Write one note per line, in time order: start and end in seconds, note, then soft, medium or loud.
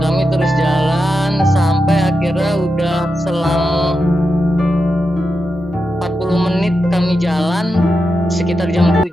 0.00 3.28 C2 medium
0.00 1.86 E3 soft
0.00 0.90 D4 soft
0.00 1.28 D5 medium
0.00 2.90 E5 medium
0.41 2.38 C5 soft
0.41 2.08 A5 medium
0.91 2.90 D4 soft
1.39 3.50 G2 soft
1.39 5.29 G5 medium
1.88 3.49 E3 soft
2.40 4.57 C5 soft
2.91 6.81 D4 soft
2.91 3.42 E5 medium
3.44 7.34 D2 soft
3.44 7.34 E5 medium
4.00 6.27 F3 soft
4.58 6.82 C5 soft
4.58 7.94 D5 soft
5.16 7.37 E4 soft
5.73 7.94 A2 soft
6.28 9.03 F3 soft
6.83 9.03 C5 soft
7.38 7.81 E4 soft
7.74 8.75 F2 soft
7.74 8.80 G3 soft
7.82 8.84 E4 soft
7.86 8.88 G4 soft
8.76 9.03 F2 medium
8.81 9.03 G3 soft
8.85 9.03 E4 soft
8.85 9.03 G4 soft
8.94 9.03 A4 medium
8.94 9.03 A5 medium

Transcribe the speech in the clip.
kami terus jalan sampai akhirnya udah selang 40 menit kami jalan sekitar jam 7